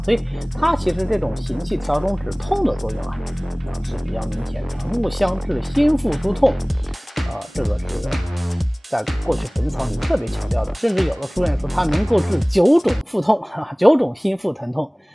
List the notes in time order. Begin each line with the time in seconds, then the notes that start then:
Already playing: F1
0.03 ride, cabasa
0.17 cabasa
0.27 ride
0.41 cabasa
0.51 ride, cabasa
0.65 cabasa
0.75 open hi-hat
0.88 snare, cabasa
0.98 ride, cabasa
1.13 cabasa
1.22 ride
1.36 cabasa
1.46 ride, cabasa
1.60 cabasa
1.70 ride
1.83 snare, cabasa
1.94 ride, cabasa
2.08 cabasa
2.17 ride
2.32 cabasa
2.41 ride, cabasa
2.55 cabasa
2.65 ride
2.79 cabasa
2.89 ride, cabasa
3.03 cabasa
3.13 snare, ride
3.26 snare, cabasa
3.37 ride, cabasa
3.51 cabasa
3.60 ride
3.74 cabasa
3.84 ride, cabasa
3.98 cabasa
4.08 ride
4.22 cabasa
4.32 ride, cabasa
4.46 cabasa
4.56 open hi-hat
4.69 snare, cabasa
4.79 ride, cabasa
4.93 cabasa
5.03 ride
5.17 cabasa
5.27 ride, cabasa
5.41 cabasa
5.51 ride
5.64 snare, cabasa
5.75 snare, ride, cabasa
5.89 cabasa
5.99 open hi-hat
6.12 snare, ride, cabasa
6.23 cabasa
6.36 open hi-hat, cabasa
6.46 snare, ride
6.60 cabasa
6.70 F1, kick, closed hi-hat, ride, cabasa
6.83 closed hi-hat, cabasa
6.94 snare, open hi-hat, ride
7.07 snare, closed hi-hat, cabasa
7.17 F2, kick, snare, closed hi-hat, ride, cabasa
7.31 closed hi-hat, cabasa
7.41 open hi-hat, ride
7.55 F1, closed hi-hat, cabasa
7.65 kick, closed hi-hat, ride, cabasa
7.79 closed hi-hat, cabasa
7.89 open hi-hat, ride
8.03 F1, closed hi-hat, cabasa
8.13 F2, kick, snare, closed hi-hat, ride, cabasa
8.26 closed hi-hat, cabasa
8.37 open hi-hat
8.50 snare, closed hi-hat, cabasa
8.60 kick, closed hi-hat, ride, cabasa
8.74 closed hi-hat, cabasa
8.84 open hi-hat, ride
8.98 closed hi-hat, cabasa
9.08 G#1, kick, snare, closed hi-hat, ride, cabasa
9.22 closed hi-hat, cabasa
9.32 open hi-hat, ride
9.45 snare, closed hi-hat, cabasa
9.56 kick, closed hi-hat, ride, cabasa
9.69 D#1, closed hi-hat, cabasa
9.79 open hi-hat, ride
9.93 closed hi-hat, cabasa
10.03 kick, snare, closed hi-hat, ride, cabasa
10.17 closed hi-hat, cabasa
10.27 G#1, open hi-hat, ride
10.41 closed hi-hat, cabasa
10.51 F1, kick, closed hi-hat, ride, cabasa
10.64 closed hi-hat, cabasa
10.75 snare, open hi-hat, ride
10.88 snare, closed hi-hat, cabasa
10.98 F2, kick, snare, closed hi-hat, ride, cabasa
11.12 closed hi-hat, cabasa
11.22 open hi-hat, ride
11.36 F1, closed hi-hat, cabasa
11.46 kick, closed hi-hat, ride, cabasa
11.60 closed hi-hat, cabasa
11.70 open hi-hat, ride
11.83 F1, closed hi-hat, cabasa
11.93 F2, kick, snare, closed hi-hat, ride, cabasa
12.07 closed hi-hat, cabasa
12.18 open hi-hat
12.31 snare, closed hi-hat, cabasa
12.42 kick, closed hi-hat, ride, cabasa
12.55 closed hi-hat, cabasa
12.65 open hi-hat, ride
12.79 closed hi-hat, cabasa
12.89 G#1, kick, snare, closed hi-hat, ride, cabasa